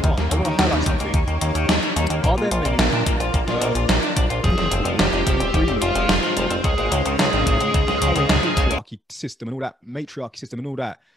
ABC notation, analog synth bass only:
X:1
M:4/4
L:1/16
Q:1/4=109
K:Fm
V:1 name="Analog synth bass" clef=bass
E,, E,, E,, E,, E,, E,, E,, D,, E,, E,, E,, E,, E,, z E,, E,, | B,,, B,, B,,, B,,, B,,, B,, B,, B,,, B,,, B,,, B,,, B,,, B,,, z B,,, B,,, | F,,, F,,, F,,, F,,, F,,, F,,, F,,, E,,, F,,, F,,, F,,, F,,, F,,, z F,,, F,,, | D,, A,,, D,, D,, D,, A,,, A,,, D,, D,, D,, D,, D,, D,, z D,, D,, |]